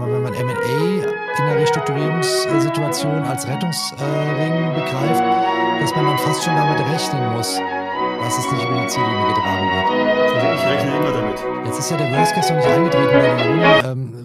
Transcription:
<<
  \new Staff \with { instrumentName = "Violin section" } { \time 2/4 \key b \major \tempo 4 = 122 r8 b'8 r8 b'8 | r8 d''8 r8 e''8 | r8 dis''8 r8 gis''8 | r8 ais''8 ais''8 cis'''8 |
dis''4. e''8 | fis''4 ais''4 | b''4 gis''4 | fis''4~ fis''16 ais''16 gis''16 ais''16 |
b''4 cis'''4 | b''4 ais''4 | dis''4 e''8. cis''16 | b'4 r4 |
\key e \major e''8 gis''8 fis''8 e''8 | \tuplet 3/2 { cis''4 dis''8 } e''8 dis''8 | }
  \new Staff \with { instrumentName = "Violin section" } { \time 2/4 \key b \major b'2 | aes''4 fis''4 | dis''4 e''4 | fis''4. r8 |
<fis' b'>8 <fis' b'>8 <fis' b'>8 <fis' b'>8 | <fis' cis''>8 <fis' cis''>8 <fis' cis''>8 <fis' cis''>8 | <fis' b'>8 <fis' b'>8 <fis' b'>8 <fis' b'>8 | <fis' b'>8 <fis' b'>8 ais'8 fis'8 |
<fis' b'>8 <fis' b'>8 <fis' e''>8 <fis' e''>8 | <fis' dis''>8 <fis' dis''>8 <fis' e''>8 <fis' e''>8 | <b' dis''>8 <b' dis''>8 <fis' ais'>8 <fis' ais'>8 | <fis' b'>8 <fis' b'>8 <fis' b'>8 <fis' b'>8 |
\key e \major r8 <gis b>16 r8. <gis b>16 r16 | r8 <gis cis'>16 r8. <gis cis'>16 r16 | }
  \new Staff \with { instrumentName = "Viola section" } { \time 2/4 \key b \major gis'8 b'8 ais'8 gis'8 | aes'8 ces''8 ais'8 gis'8 | fis'4 e'8. b16 | cis'4 r4 |
<fis dis'>8 <fis dis'>8 <fis dis'>8 <fis dis'>8 | <fis e'>8 <fis e'>8 <fis e'>8 <fis e'>8 | <fis dis'>8 <fis dis'>8 <fis dis'>8 <fis dis'>8 | <fis dis'>8 <fis dis'>8 <fis cis'>8 <fis cis'>8 |
<fis dis'>8 <fis dis'>8 <fis cis'>8 <fis cis'>8 | <fis dis'>8 <fis dis'>8 <fis cis'>8 <fis cis'>8 | <dis b>8 <dis b>8 <fis cis'>8 <fis cis'>8 | <fis dis'>8 <fis dis'>8 <fis dis'>8 <fis dis'>8 |
\key e \major e'8 gis'8 fis'8 e'8 | \tuplet 3/2 { cis'4 dis'8 } e'8 dis'8 | }
  \new Staff \with { instrumentName = "Cello section" } { \clef bass \time 2/4 \key b \major gis,4 e,4 | f,4 fis,4 | b,4 gis,4 | fis,4 cis,4 |
b,4 b,4 | ais,4 ais,4 | b,4 dis,4 | fis,4 fis,4 |
b,4 ais,4 | b,4 fis,4 | gis,4 fis,4 | b,4 b,4 |
\key e \major r4 b'4~ | b'4 gis'4 | }
  \new Staff \with { instrumentName = "Double bass section" } { \clef bass \time 2/4 \key b \major gis,,4 e,,4 | f,,4 fis,,4 | b,,4 gis,,4 | fis,,4 cis,4 |
b,,4 b,,4 | ais,,4 ais,,4 | b,,4 dis,4 | fis,,4 fis,,4 |
b,,4 ais,,4 | b,,4 fis,,4 | gis,,4 fis,,4 | b,,4 b,,4 |
\key e \major e,,4 b,,4 | e,,4 e,,4 | }
>>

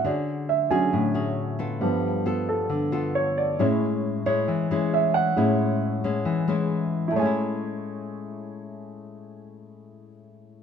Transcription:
<<
  \new Staff \with { instrumentName = "Grand piano" } { \time 4/4 \key a \major \tempo 4 = 135 d''4 e''8 gis''4. r4 | r4. a'4. cis''8 d''8 | r4. cis''4. e''8 fis''8 | r1 |
<a e' cis'' gis''>1~ | <a e' cis'' gis''>1 | }
  \new Staff \with { instrumentName = "Grand piano" } { \clef bass \time 4/4 \key a \major r4. <d fis cis'>8 r2 | <g, f b>1 | <a, gis cis'>4. r2 r8 | <a, gis cis'>4. r2 r8 |
r1 | r1 | }
  \new Staff \with { instrumentName = "Nylon-string guitar" } { \time 4/4 \key a \major << { <cis' fis' gis'>4 r8 <cis' fis' gis'>4 <cis' fis' gis'>4 <b f' a'>8~ | <b f' a'>4 <b f' a'>4 r8 <b f' a'>4. | <gis cis' e'>4. <gis cis' e'>4 <gis cis' e'>4. | <gis cis' e'>4. <gis cis' e'>4 <gis cis' e'>4. |
<a, gis cis' e'>1~ | <a, gis cis' e'>1 | } \\ { d2 a,2 | g2 d2 | a,2 e2 | a,2 e2 |
r1 | r1 | } >> }
>>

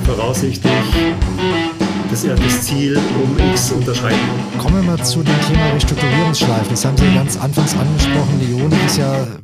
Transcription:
<<
  \new Staff \with { instrumentName = "Overdriven electric guitar" } { \clef bass \time 4/4 \key b \major \tempo 4 = 104 r8 fis,8 <a, a>16 r16 <e e'>16 fis,16 fis,16 <fis fis'>16 <e e'>16 r16 fis,16 fis,16 r16 fis,16 | <b, b>16 r16 b,8 r16 b,8 <fis fis'>16 b,16 b,16 r16 b,16 <b, b>16 b,16 r16 b,16 | r8 b,8 <d d'>16 r16 <a a'>16 b,16 b,16 <b b'>16 <a a'>16 r16 b,16 b,16 r16 b,16 | <fis, fis>16 r16 fis,8 r16 fis,8 <cis cis'>16 fis,16 fis,16 r16 fis,16 <fis, fis>16 fis,16 r16 fis,16 | }
  \new DrumStaff \with { instrumentName = "Drums" } \drummode { \time 4/4 <hho bd>8 hho8 <hho sn>8 <hho bd>8 <hho bd>8 hho8 <hho sn>8 hho8 | <hho bd>8 hho8 <hho sn>8 hho16 bd16 hho8 hho8 <hho sn>8 hho8 | <hho bd>8 hho8 <hho sn>8 <hho bd>8 <hho bd>8 hho8 <hho sn>8 hho8 | <hho bd>8 hho8 <hho sn>8 hho16 bd16 hho8 hho8 <hho sn>8 hho8 | }
>>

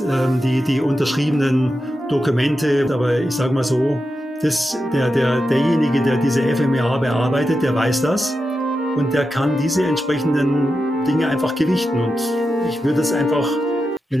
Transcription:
\new Staff \with { instrumentName = "Pipe organ" } { \time 12/8 \key g \phrygian \tempo 4. = 51 << { f'8 ees'8 d'16 c'16 b16 c'16 d'16 ees'16 f'8 ees'16 d'16 c'16 ees'16 d'8 ees'4. | g'16 a'16 bes'16 c''16 d''8 g'16 a'16 bes'16 c''16 bes'8 a'16 g'16 a'16 bes'16 c''8 ees''16 d''16 c''16 bes'16 a'8 | c''8 bes'8 a'16 g'16 fis'16 g'16 a'16 bes'16 c''8 bes'16 a'16 g'16 bes'16 a'8 bes'4. | } \\ { r1. | bes2. c'4. c'4. | d'8 d'8 c'2 bes4. d'8. ees'16 f'16 g'16 | } >> }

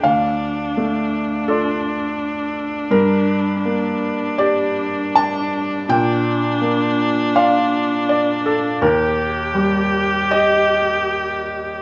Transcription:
<<
  \new Staff \with { instrumentName = "Felt piano" } { \time 4/4 \key g \minor \tempo 4 = 82 f''2 a'4. r8 | bes'2 d''4 a''4 | g''2 f''4 d''8 a'8 | bes'2 ees''2 | }
  \new Staff \with { instrumentName = "Felt piano" } { \time 4/4 \key g \minor d,4 a4 <f' d''>2 | g,4 bes4 g'2 | bes,4 bes4 <f' d''>2 | ees,4 g4 g'2 | }
  \new Staff \with { instrumentName = "Viola" } { \time 4/4 \key g \minor d'1~ | d'1 | d'1 | g'1 | }
>>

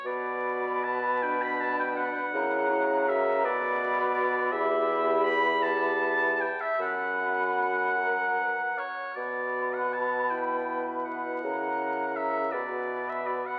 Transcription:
<<
  \new Staff \with { instrumentName = "Flute" } { \time 6/8 \key b \minor \tempo 4. = 53 b''2. | ais''4. b''4. | b''2~ b''8 r8 | b''4. ais''4 r8 |
b''2. | ais''4. b''4. | }
  \new Staff \with { instrumentName = "Oboe" } { \time 6/8 \key b \minor d''4 a''8 g''16 b''16 a''16 g''16 fis''8~ | fis''4 e''8 d''4 d''8 | e''4 b''8 a''4 g''16 e''16 | fis''2~ fis''8 cis''8 |
d''8. fis''16 a''8 g''4 fis''8~ | fis''4 e''8 d''8. e''16 d''16 fis''16 | }
  \new Staff \with { instrumentName = "Clarinet" } { \time 6/8 \key b \minor b'2. | ais'8 fis'8 ais'8 b'4. | g'2~ g'8 r8 | fis'4. ais'8 b'8 cis''8 |
r4. b'4. | ais'4. b'4. | }
  \new Staff \with { instrumentName = "French horn" } { \time 6/8 \key b \minor fis'4. d'4. | e'8 e'8 fis'8 fis'4. | g'2~ g'8 r8 | fis'4. ais'4 r8 |
fis'4. e'4.~ | e'4. fis'4. | }
  \new Staff \with { instrumentName = "Bassoon" } { \clef bass \time 6/8 \key b \minor b,2. | cis4. b,4. | e,2~ e,8 r8 | fis,2~ fis,8 r8 |
b,2. | cis4. b,4. | }
>>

